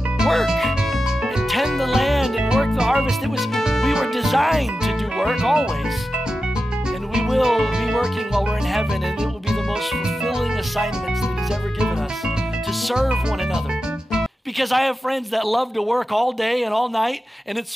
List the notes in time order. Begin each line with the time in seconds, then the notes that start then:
Already playing: B1 B3 C#4 D4 A4
0.05 B4
0.19 A1 A3 C#4 E4 E5, low agogo, shekere
0.48 E4, muted conga, high conga, shekere
0.63 F#1 C#4 C#5, low agogo
0.75 E4 C#5, shekere
0.93 B1 C#4, muted clean electric guitar stroke
1.06 low agogo, shekere
1.22 B3 A4
1.32 E1 F#4 G#4 B4, muted conga, shekere
1.37 F#4
1.50 low agogo
1.64 E1 F#4, shekere
1.93 B3 F#4, high conga, low agogo, shekere
2.08 C#2
2.19 C#4 A4, muted conga, high conga, shekere
2.37 G#1 E5
2.49 A1 A3 C#4 E4 A4, muted conga, low agogo, shekere
2.80 E4, muted conga, high conga, low conga, shekere
2.95 A1 C#4 C#5, low agogo
3.08 E4, low conga, shekere
3.23 A2 C#4, muted clean electric guitar stroke
3.36 B4, low agogo, shekere
3.52 B3 A4
3.64 B1 B3 D4, muted conga, shekere
3.83 low agogo
3.94 C#4 D4, high conga, shekere
4.11 muted clean electric guitar stroke
4.23 E2 B3 D4, high conga, low agogo, shekere
4.51 B1 C#4, muted conga, shekere
4.69 B4
4.79 A1 A3 E4 A4, muted conga, low agogo, shekere
4.97 shekere
5.08 E4 C#5, muted conga
5.24 E2 C#4 B4 C#5, low agogo
5.38 E4, high conga, shekere
5.55 C#4 E5, shekere
5.67 A1 C#5, low agogo, shekere
5.83 C#4 A4 B4, shekere
5.97 E1, muted conga, shekere
6.13 E5, low agogo
6.26 C#4 E4 F#4, high conga, shekere
6.42 B1 F#4 F#5
6.55 B3 G#4, high conga, low agogo, shekere
6.71 G#4, shekere
6.84 E1 C#4 F#4, muted conga, shekere
7.00 A4
7.13 A1 A3 E4, muted conga, low agogo, shekere
7.30 shekere
7.44 E4, muted conga, low conga, shekere
7.58 A1 C#4 C#5, low agogo
7.72 E4, high conga, shekere
7.88 C#4 E5, shekere
8.02 F#2, low agogo, shekere
8.17 B3 A4, shekere
8.30 B1, muted conga, low conga, shekere
8.46 B4, low agogo, shekere
8.60 C#4 D4, shekere
8.75 D2 D5
8.88 B3, high conga, low agogo, shekere
9.04 A4, shekere
9.17 B1 C#4 D4, muted conga, shekere
9.46 A1 A3 C#5, muted clean electric guitar stroke, muted conga, low agogo, shekere
9.63 shekere
9.75 E4 B4, muted conga, shekere
9.91 E2 C#4 C#5, low agogo
10.04 E4, high conga, shekere
10.20 C#4 C#5 E5, shekere
10.34 F#1 A4, low agogo, shekere
10.49 B3 A4, shekere
10.63 E1 G#4, muted conga, shekere
10.78 E5, low agogo, shekere
10.92 C#4 F#4, high conga, shekere
11.08 B1 F#5
11.21 B3, high conga, low agogo, shekere
11.38 G#4, shekere
11.50 G#1 C#4 G#4, muted clean electric guitar stroke, muted conga, shekere
11.79 A1 A3 E4 A4, muted conga, low agogo, shekere
11.95 F#4, shekere
12.09 E4, muted conga, low conga, shekere
12.23 A1 C#4 C#5, low agogo, shekere
12.37 E4, high conga, shekere
12.52 E5, muted nylon-string guitar stroke, shekere
12.66 A2, low agogo, shekere
12.82 B3, shekere
12.90 F#4
12.96 B1 E4, muted conga, low conga, shekere
13.09 D4 B4, low agogo, shekere
13.17 E4
13.23 C#4 D4, shekere
13.40 D2 D5, shekere
13.53 B3, high conga, low agogo, shekere
13.69 A4, shekere
13.83 E2 C#4 D4, muted conga, shekere
13.99 shekere
14.10 A1 A3 E4 E5, muted conga, low agogo, shekere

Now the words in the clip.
work and tend the land and work the harvest. It was we were designed to do work always. And we will be working while we're in heaven, and it will be the most fulfilling assignments that He's ever given us to serve one another. Because I have friends that love to work all day and all night, and it's